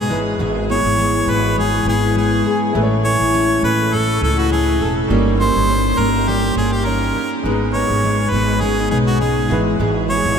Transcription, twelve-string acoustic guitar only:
0.00 0.98 G#3 medium
0.00 1.28 B3 medium
0.00 0.17 D#4 medium
0.11 0.38 G#2 medium
0.39 1.56 G#2 medium
0.69 1.86 E4 medium
0.98 2.15 G#3 medium
1.28 2.81 B3 medium
1.57 2.74 G#2 medium
1.87 3.04 E4 medium
2.16 2.81 G#3 medium
2.46 2.82 G#4 medium
2.75 3.92 A2 medium
3.04 4.21 E4 medium
3.34 4.50 A3 medium
3.64 5.44 C#4 medium
3.93 5.17 A2 medium
4.22 5.17 E4 medium
4.52 5.10 A3 medium
4.81 5.17 A4 medium
5.11 6.27 G3 medium
5.41 6.57 D#4 medium
5.70 5.98 C#4 medium
5.99 6.85 C#4 medium
6.28 7.52 G3 medium
6.57 7.74 D#4 medium
6.86 7.52 C#4 medium
7.15 7.51 A#4 medium
7.45 8.61 G#2 medium
7.75 8.90 D#4 medium
8.04 9.21 G#3 medium
8.33 10.38 B3 medium
8.62 9.49 G#2 medium
8.91 9.57 D#4 medium
9.21 10.37 G#3 medium
9.50 9.78 G#2 medium
9.80 10.38 G#2 medium
10.09 10.38 E4 medium

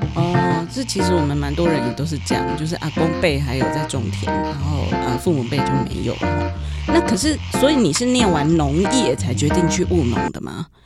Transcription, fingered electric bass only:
0.02 0.28 A1 loud
0.35 0.48 A1 loud
0.67 0.93 A#1 loud
1.00 1.26 F2 medium
1.33 1.66 D2 medium
1.66 1.92 A#1 loud
1.99 2.25 F1 loud
2.31 2.57 C2 medium
2.64 2.96 A1 medium
2.96 3.22 F1 medium
3.29 3.55 D#2 loud
3.61 3.88 A#1 medium
3.94 4.27 G2 medium
4.27 4.53 D#2 loud
4.59 4.86 F2 loud
4.92 5.18 C2 medium
5.25 5.59 A2 medium
5.57 5.84 C2 loud
5.90 6.17 A#1 loud
6.23 6.49 F2 medium
6.56 6.89 D2 medium
6.89 7.15 A#1 medium
7.22 7.48 F1 loud
7.54 7.80 C2 medium
7.87 8.20 A1 medium
8.20 8.46 F1 loud
8.52 8.78 D#2 loud
8.85 9.11 A#1 medium
9.18 9.51 G2 medium
9.51 9.77 D#2 loud
9.83 10.09 F2 loud
10.16 10.28 C2 medium

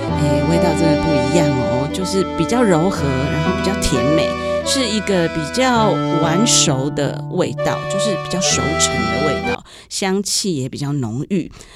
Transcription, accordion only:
0.01 0.08 E4 medium
0.10 1.95 D4 medium
1.90 1.98 B4 soft
1.99 2.94 A4 medium
2.99 3.95 B4 medium
3.95 4.59 D5 medium
4.65 4.87 C#5 medium
4.86 5.73 B4 medium
5.78 6.65 A4 medium
7.58 8.46 D5 medium
8.44 8.50 F#5 medium
8.49 9.38 E5 loud
9.43 9.55 G5 medium

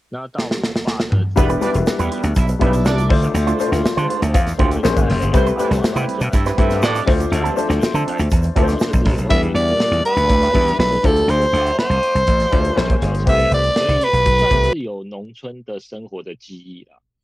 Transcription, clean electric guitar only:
1.37 muted clean electric guitar stroke soft
1.49 1.60 B3 medium
1.49 1.61 D4 medium
1.49 1.61 G4 medium
1.49 1.61 B4 medium
1.61 1.78 B3 medium
1.61 1.74 D4 medium
1.61 1.74 G4 medium
1.61 1.73 B4 medium
1.74 muted clean electric guitar stroke soft
1.87 muted clean electric guitar stroke soft
1.99 2.10 B3 medium
1.99 2.11 D4 medium
1.99 2.11 G4 medium
1.99 2.11 B4 medium
2.11 2.28 B3 soft
2.11 2.24 D4 medium
2.11 2.23 G4 medium
2.11 2.23 B4 medium
2.24 muted clean electric guitar stroke soft
2.36 muted clean electric guitar stroke soft
2.49 muted clean electric guitar stroke soft
2.61 2.81 B3 medium
2.61 2.74 D4 medium
2.61 2.73 G4 medium
2.61 2.72 B4 medium
2.74 muted clean electric guitar stroke soft
2.86 muted clean electric guitar stroke soft
2.98 muted clean electric guitar stroke soft
3.23 muted clean electric guitar stroke soft
3.35 muted clean electric guitar stroke soft
3.47 3.57 A3 medium
3.47 3.58 D4 medium
3.47 3.59 F4 medium
3.47 3.59 C5 medium
3.59 3.76 A3 soft
3.59 3.71 D4 medium
3.59 3.71 F4 medium
3.59 3.71 C5 medium
3.72 muted clean electric guitar stroke soft
3.84 muted clean electric guitar stroke soft
3.97 4.08 A3 medium
3.97 4.08 D4 medium
3.97 4.08 F4 medium
3.97 4.09 C5 medium
4.09 4.26 A3 medium
4.09 4.22 D4 medium
4.09 4.21 F4 medium
4.09 4.21 C5 medium
4.22 muted clean electric guitar stroke soft
4.34 muted clean electric guitar stroke soft
4.47 muted clean electric guitar stroke soft
4.59 4.79 A3 medium
4.59 4.72 D4 medium
4.59 4.71 F4 medium
4.59 4.71 C5 medium
4.72 muted clean electric guitar stroke soft
4.84 muted clean electric guitar stroke soft
4.96 muted clean electric guitar stroke soft
5.22 muted clean electric guitar stroke soft
5.34 muted clean electric guitar stroke soft
5.46 5.58 G3 medium
5.46 5.58 C4 medium
5.46 5.58 E4 medium
5.46 5.59 B4 medium
5.59 5.75 G3 medium
5.59 5.72 C4 medium
5.59 5.72 E4 medium
5.59 5.71 B4 medium
5.73 muted clean electric guitar stroke soft
5.84 muted clean electric guitar stroke soft
5.96 6.06 G3 medium
5.96 6.07 C4 medium
5.96 6.07 E4 medium
5.96 6.08 B4 medium
6.08 6.24 G3 medium
6.08 6.21 C4 medium
6.08 6.20 E4 medium
6.08 6.20 B4 medium
6.21 muted clean electric guitar stroke soft
6.33 muted clean electric guitar stroke soft
6.46 6.56 G3 medium
6.46 6.57 C4 medium
6.46 6.57 E4 medium
6.46 6.58 B4 medium
6.58 6.74 G3 medium
6.58 6.70 C4 medium
6.58 6.70 E4 medium
6.58 6.69 B4 medium
6.70 muted clean electric guitar stroke soft
6.82 muted clean electric guitar stroke soft
6.95 muted clean electric guitar stroke soft
7.20 muted clean electric guitar stroke soft
7.32 muted clean electric guitar stroke soft
7.44 7.55 F3 medium
7.44 7.56 C4 medium
7.44 7.57 D4 medium
7.44 7.57 A4 medium
7.56 7.73 F3 medium
7.56 7.69 C4 medium
7.56 7.68 D4 medium
7.56 7.68 A4 medium
7.70 muted clean electric guitar stroke soft
7.82 muted clean electric guitar stroke soft
7.95 8.05 F3 medium
7.95 8.06 C4 medium
7.95 8.06 D4 medium
7.95 8.06 A4 medium
8.06 8.22 F3 medium
8.06 8.19 C4 medium
8.06 8.19 D4 medium
8.06 8.18 A4 medium
8.20 muted clean electric guitar stroke soft
8.32 muted clean electric guitar stroke soft
8.44 muted clean electric guitar stroke soft
8.56 8.76 F3 medium
8.56 8.68 C4 medium
8.56 8.68 D4 medium
8.56 8.67 A4 medium
8.69 muted clean electric guitar stroke soft
8.80 muted clean electric guitar stroke soft
8.93 muted clean electric guitar stroke soft
9.18 muted clean electric guitar stroke soft

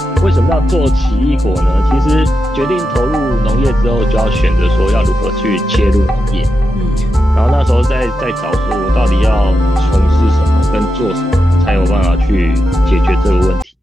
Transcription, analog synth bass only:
0.16 0.47 F2 loud
0.51 1.53 A1 medium
1.56 2.05 A1 loud
2.09 2.24 A1 loud
3.30 4.31 E1 loud
4.35 4.84 A1 loud
4.88 5.03 A1 medium
5.74 6.05 C2 loud
6.09 7.10 E1 medium
7.14 7.63 D2 loud
7.66 7.81 D2 medium
8.88 9.90 A1 loud
9.93 10.42 D2 loud
10.46 10.61 D2 medium
11.33 11.63 F2 loud
11.68 12.69 A1 medium
12.72 13.22 A1 loud
13.25 13.40 A1 medium

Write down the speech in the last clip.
为什么要做奇异果呢？其实。决定投入农业之后，就要选择说要如何去切入农业。嗯，然后那时候在在找说，我到底要从事什么跟做什么，才有办法去解决这个问题。